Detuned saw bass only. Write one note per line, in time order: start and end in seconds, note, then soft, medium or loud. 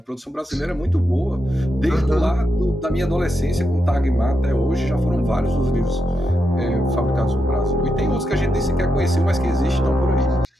0.52 0.85 F1 medium
0.86 1.18 F2 medium
1.20 2.15 C2 medium
2.15 2.41 B1 medium
2.41 2.54 A#1 medium
2.55 2.71 G#1 medium
2.89 3.22 G1 medium
3.23 3.56 F1 medium
3.57 3.90 F2 medium
3.91 4.85 C2 loud
4.85 5.12 B1 loud
5.12 5.25 A#1 loud
5.27 5.42 F1 medium
5.44 5.93 F1 medium
5.94 6.27 F1 medium
6.28 6.61 F2 loud
6.62 7.96 C2 loud
7.98 8.13 G#1 medium
8.32 8.64 G1 medium
8.65 8.98 F1 loud
8.99 9.32 F2 medium
9.33 10.28 C2 loud
10.28 10.45 B1 loud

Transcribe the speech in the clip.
produção brasileira é muito boa. Desde uhum. lá do, da minha adolescência, com Tagmar até hoje, já foram vários os livros é, fabricados no Brasil. E tem outros que a gente nem sequer conheceu, mas que existem, estão por aí.